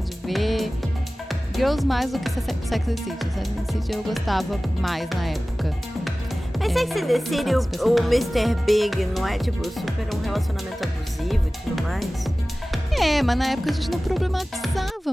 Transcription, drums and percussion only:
0.01 shaker
0.12 closed hi-hat, shaker
0.23 mid tom, shaker
0.35 finger snap, kick, cowbell, low woodblock, shaker
0.59 closed hi-hat, mid tom, high bongo, shaker
0.72 shaker
0.83 kick, shaker
0.95 cowbell, shaker
1.06 closed hi-hat, shaker
1.19 low woodblock, shaker
1.31 finger snap, kick, shaker
1.43 shaker
1.54 closed hi-hat, cowbell, high bongo, shaker
1.67 shaker
1.78 kick, shaker
1.90 shaker
2.02 closed hi-hat, shaker
2.14 mid tom, cowbell, shaker
2.26 finger snap, kick, low woodblock, shaker
2.39 shaker
2.50 kick, closed hi-hat, mid tom, high bongo, shaker
2.62 shaker
2.73 kick, cowbell, shaker
2.86 shaker
2.97 closed hi-hat, shaker
3.10 low woodblock, shaker
3.21 finger snap, kick, shaker
3.34 cowbell, shaker
3.45 closed hi-hat, shaker
3.57 low woodblock, shaker
3.69 kick, shaker
3.81 shaker
3.93 closed hi-hat, cowbell, shaker
4.05 mid tom, shaker
4.16 finger snap, kick, low woodblock, shaker
4.40 closed hi-hat, mid tom, high bongo, shaker
4.53 cowbell, shaker
4.64 kick, shaker
4.77 shaker
4.87 closed hi-hat, shaker
5.00 low woodblock, shaker
5.12 finger snap, kick, cowbell, shaker
5.24 shaker
5.34 closed hi-hat, high bongo, shaker
5.48 shaker
5.59 kick, shaker
5.72 cowbell, shaker
5.83 closed hi-hat, shaker
5.96 mid tom, shaker
6.07 finger snap, kick, low woodblock, shaker
6.20 shaker
6.31 kick, closed hi-hat, mid tom, cowbell, high bongo, shaker
6.43 shaker
6.54 kick, shaker
6.67 shaker
6.77 closed hi-hat, shaker
6.91 cowbell, low woodblock, shaker
7.02 cross-stick, high bongo, shaker
7.14 cross-stick, shaker
7.26 closed hi-hat, shaker
7.38 cross-stick, low woodblock, shaker
7.50 kick, shaker
7.62 shaker
7.74 closed hi-hat, ride, shaker
7.86 mid tom, shaker
7.97 finger snap, kick, cowbell, low woodblock, shaker
8.21 closed hi-hat, mid tom, ride, high bongo, shaker
8.33 shaker
8.45 kick, shaker
8.57 cowbell, shaker
8.69 closed hi-hat, ride, shaker
8.81 low woodblock, shaker
8.93 finger snap, kick, shaker
9.05 shaker
9.16 closed hi-hat, ride, cowbell, high bongo, shaker
9.29 shaker
9.40 kick, shaker
9.53 shaker
9.64 closed hi-hat, ride, shaker
9.76 mid tom, cowbell, shaker
9.88 finger snap, kick, low woodblock, shaker
10.00 shaker
10.12 kick, closed hi-hat, mid tom, ride, high bongo, shaker
10.24 ride, shaker
10.35 kick, cowbell, shaker
10.48 shaker
10.59 closed hi-hat, ride, shaker
10.72 low woodblock, shaker
10.83 finger snap, kick, shaker
10.95 cowbell, shaker
11.07 closed hi-hat, ride, shaker
11.19 low woodblock, shaker
11.30 kick, shaker
11.43 shaker
11.54 closed hi-hat, ride, cowbell, shaker
11.66 mid tom, shaker
11.78 finger snap, kick, low woodblock, shaker
12.02 closed hi-hat, mid tom, ride, high bongo, shaker
12.14 cowbell, shaker
12.25 kick, shaker
12.38 shaker
12.49 closed hi-hat, ride, shaker
12.62 low woodblock, shaker
12.73 finger snap, kick, cowbell, shaker
12.86 shaker
12.97 closed hi-hat, ride, high bongo, shaker
13.10 shaker
13.21 kick, shaker
13.33 cowbell, shaker
13.44 closed hi-hat, ride, shaker
13.57 mid tom, shaker
13.69 finger snap, kick, low woodblock, shaker
13.81 shaker
13.92 kick, closed hi-hat, mid tom, ride, cowbell, high bongo, shaker
14.05 ride, shaker
14.16 kick, shaker
14.29 shaker
14.40 closed hi-hat, ride, shaker
14.53 cowbell, low woodblock, shaker
14.64 finger snap, kick, high bongo, shaker
14.76 shaker

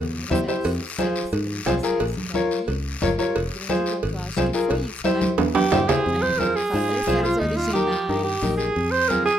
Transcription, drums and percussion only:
0.31 high conga, low conga, short guiro
0.48 short guiro
0.65 cowbell, long guiro
0.98 high conga, short guiro
1.16 short guiro
1.33 cowbell, long guiro
1.66 high conga, low timbale, short guiro
1.83 short guiro
2.00 cowbell, long guiro
2.17 high conga
2.34 high conga, short guiro
2.51 short guiro
2.68 cowbell, long guiro
3.02 high conga, low conga, short guiro
3.19 short guiro
3.36 cowbell, long guiro
3.69 high conga, short guiro
3.86 short guiro
4.03 cowbell, long guiro
4.36 high conga, short guiro
4.53 short guiro
4.70 cowbell, long guiro
5.04 high conga, short guiro
5.21 high conga, short guiro
5.38 cowbell, high conga, high timbale, long guiro
5.55 high conga, high timbale
5.72 low conga, low timbale, short guiro
5.89 low conga, low timbale, short guiro
6.06 long guiro
6.23 high conga
6.40 high conga, short guiro
6.57 short guiro
6.74 long guiro
7.07 high conga, short guiro
7.25 short guiro
7.42 long guiro
7.75 high conga, short guiro
7.92 short guiro
8.09 long guiro
8.43 high conga, short guiro
8.59 short guiro
8.76 long guiro
9.10 high conga, short guiro
9.27 short guiro

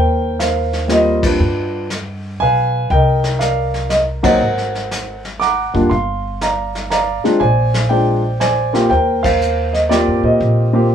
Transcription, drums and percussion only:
0.40 snare, hi-hat pedal
0.73 snare
0.89 snare, hi-hat pedal
1.23 kick, ride
1.40 brush sweep
1.90 snare, hi-hat pedal
2.90 brush sweep, kick
3.24 snare
3.41 snare, hi-hat pedal
3.74 snare
3.90 snare, hi-hat pedal
4.24 kick, ride
4.41 brush sweep
4.58 snare
4.75 snare
4.91 snare, hi-hat pedal
5.25 snare
5.41 snare
5.75 kick
5.91 brush sweep, kick
6.41 snare, hi-hat pedal
6.75 snare
6.91 snare, hi-hat pedal
7.25 snare
7.41 brush sweep, kick
7.74 snare
8.41 snare, hi-hat pedal
8.75 snare
8.91 brush sweep, kick
9.24 kick, ride
9.41 hi-hat pedal
9.74 snare
9.91 snare, hi-hat pedal
10.41 brush sweep, kick

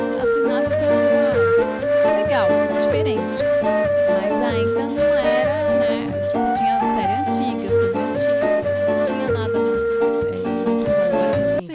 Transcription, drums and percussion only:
0.10 snare
0.20 snare
0.32 snare
0.45 snare
0.55 snare
0.66 kick
0.78 snare
0.90 snare
1.01 snare
1.12 snare
1.22 snare
1.32 kick
1.57 snare
1.67 snare
1.78 snare
1.91 snare
2.04 snare
2.15 snare
2.25 kick
2.38 snare
2.49 snare
2.69 snare
2.79 snare
2.91 kick
3.04 snare
3.16 snare
3.27 snare
3.38 snare
3.51 snare
3.64 snare
3.75 snare
3.85 kick
3.97 snare
4.08 snare
4.20 snare
4.29 snare
4.40 snare
4.50 kick
4.64 snare
4.77 snare
4.87 snare
4.98 snare
5.09 snare
5.22 snare
5.33 snare
5.43 kick
5.55 snare
5.67 snare
5.78 snare
5.87 snare
5.97 snare
6.09 kick
6.21 snare
6.33 snare
6.44 snare
6.55 snare
6.81 snare
6.92 snare
7.03 kick
7.14 snare
7.25 snare
7.36 snare
7.47 snare
7.57 snare
7.68 kick
7.81 snare
7.94 snare
8.05 snare
8.15 snare
8.28 snare
8.41 snare
8.52 snare
8.62 kick
8.74 snare
8.87 snare
8.97 snare
9.07 snare
9.18 snare
9.28 kick
9.40 snare
9.54 snare
9.64 snare
9.75 snare
9.89 snare
10.00 snare
10.12 snare
10.21 kick
10.34 snare
10.44 snare
10.55 snare
10.65 snare
10.76 snare
10.87 kick
11.00 snare
11.12 snare
11.23 snare
11.33 snare
11.46 snare

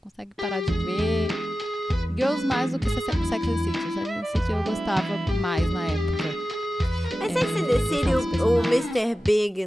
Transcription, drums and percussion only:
0.68 kick, closed hi-hat
0.99 closed hi-hat
1.29 snare, closed hi-hat
1.60 closed hi-hat
1.90 kick, closed hi-hat
2.21 closed hi-hat
2.51 snare, closed hi-hat
2.82 kick, closed hi-hat
3.12 kick, closed hi-hat
3.43 closed hi-hat
3.74 snare, closed hi-hat
4.05 closed hi-hat
4.35 kick, closed hi-hat
4.66 closed hi-hat
4.97 snare, closed hi-hat
5.27 kick, closed hi-hat
5.58 kick, closed hi-hat
5.89 closed hi-hat
6.19 snare, closed hi-hat
6.50 closed hi-hat
6.80 kick, closed hi-hat
7.11 closed hi-hat
7.41 snare, closed hi-hat
7.72 kick, closed hi-hat
8.03 kick, closed hi-hat
8.34 closed hi-hat
8.64 snare, closed hi-hat
8.95 closed hi-hat
9.26 kick, closed hi-hat

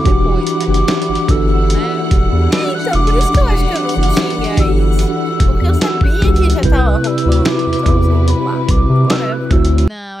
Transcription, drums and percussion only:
0.05 kick, closed hi-hat
0.47 closed hi-hat
0.61 closed hi-hat
0.74 closed hi-hat
0.88 snare, closed hi-hat
1.02 closed hi-hat
1.15 closed hi-hat
1.28 kick, closed hi-hat
1.70 closed hi-hat
2.11 kick, closed hi-hat
2.52 snare, closed hi-hat
2.93 closed hi-hat, open hi-hat
3.07 closed hi-hat
3.21 closed hi-hat
3.34 kick, closed hi-hat
3.76 closed hi-hat
3.89 closed hi-hat
4.03 closed hi-hat
4.17 snare, closed hi-hat
4.30 closed hi-hat
4.44 closed hi-hat
4.57 kick, closed hi-hat
4.99 closed hi-hat
5.40 kick, closed hi-hat
5.81 snare, closed hi-hat
6.01 kick
6.22 kick, closed hi-hat, open hi-hat
6.36 closed hi-hat
6.50 closed hi-hat
6.63 kick, closed hi-hat
7.04 closed hi-hat
7.18 closed hi-hat
7.32 closed hi-hat
7.45 snare, closed hi-hat
7.59 closed hi-hat
7.73 closed hi-hat
7.86 kick, closed hi-hat
8.28 closed hi-hat
8.69 kick, closed hi-hat
9.10 snare, closed hi-hat
9.51 kick, closed hi-hat, open hi-hat
9.65 closed hi-hat
9.78 closed hi-hat

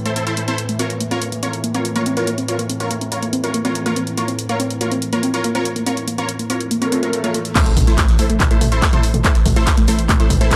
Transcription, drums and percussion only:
0.06 closed hi-hat
0.16 closed hi-hat
0.27 closed hi-hat
0.37 closed hi-hat
0.48 closed hi-hat
0.58 closed hi-hat
0.69 closed hi-hat
0.79 closed hi-hat
0.90 closed hi-hat
1.00 closed hi-hat
1.11 closed hi-hat
1.22 closed hi-hat
1.32 closed hi-hat
1.43 closed hi-hat
1.53 closed hi-hat
1.64 closed hi-hat
1.74 closed hi-hat
1.85 closed hi-hat
1.96 closed hi-hat
2.06 closed hi-hat
2.17 closed hi-hat
2.27 closed hi-hat
2.38 closed hi-hat
2.48 closed hi-hat
2.59 closed hi-hat
2.69 closed hi-hat
2.80 closed hi-hat
2.91 closed hi-hat
3.01 closed hi-hat
3.12 closed hi-hat
3.23 closed hi-hat
3.33 closed hi-hat
3.44 closed hi-hat
3.54 closed hi-hat
3.65 closed hi-hat
3.75 closed hi-hat
3.86 closed hi-hat
3.96 closed hi-hat
4.07 closed hi-hat
4.17 closed hi-hat
4.28 closed hi-hat
4.39 closed hi-hat
4.49 closed hi-hat
4.60 closed hi-hat
4.70 closed hi-hat
4.81 closed hi-hat
4.92 closed hi-hat
5.02 closed hi-hat
5.13 closed hi-hat
5.23 closed hi-hat
5.34 closed hi-hat
5.44 closed hi-hat
5.55 closed hi-hat
5.65 closed hi-hat
5.76 closed hi-hat
5.86 closed hi-hat
5.97 closed hi-hat
6.08 closed hi-hat
6.18 closed hi-hat
6.29 closed hi-hat
6.39 closed hi-hat
6.50 closed hi-hat
6.61 closed hi-hat
6.71 closed hi-hat
6.82 closed hi-hat
6.92 closed hi-hat
7.03 closed hi-hat
7.13 closed hi-hat
7.24 closed hi-hat
7.34 closed hi-hat
7.45 closed hi-hat
7.55 kick, clap, closed hi-hat, crash, shaker
7.66 closed hi-hat
7.77 kick, mid tom, open hi-hat, shaker
7.87 snare, closed hi-hat
7.98 kick, snare, clap, closed hi-hat, shaker
8.08 snare, closed hi-hat
8.18 open hi-hat, shaker
8.30 closed hi-hat
8.40 kick, clap, closed hi-hat, mid tom, shaker
8.51 closed hi-hat
8.61 mid tom, open hi-hat, shaker
8.72 closed hi-hat
8.82 kick, snare, clap, closed hi-hat, shaker
8.93 closed hi-hat, mid tom
9.03 open hi-hat, shaker
9.14 closed hi-hat, mid tom
9.24 kick, clap, closed hi-hat, shaker
9.35 snare, closed hi-hat
9.46 kick, mid tom, open hi-hat
9.56 snare, closed hi-hat
9.67 kick, snare, clap, closed hi-hat, shaker
9.77 snare, closed hi-hat
9.88 open hi-hat, shaker
9.99 closed hi-hat
10.09 kick, clap, closed hi-hat, mid tom, shaker
10.20 closed hi-hat
10.30 kick, mid tom, open hi-hat, shaker
10.41 closed hi-hat
10.51 kick, snare, clap, closed hi-hat, shaker

